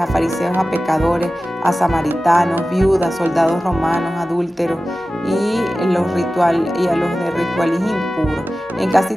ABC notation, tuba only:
X:1
M:2/4
L:1/8
Q:"Swing 16ths" 1/4=132
K:F#
V:1 name="Tuba" clef=bass
B,,,2 G,,,2 | F,,,2 A,,,2 | B,,,2 F,,2 | F,,,2 C,,2 |
F,,,2 z2 | F,,,2 A,,,2 | B,,,2 F,,2 | F,,,2 C,,2 |
B,,,2 G,,,2 | F,,,2 A,,,2 |]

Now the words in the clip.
a fariseos, a pecadores, a samaritanos, viudas, soldados romanos, adúlteros y los ritual y a los de rituales impuros. En casi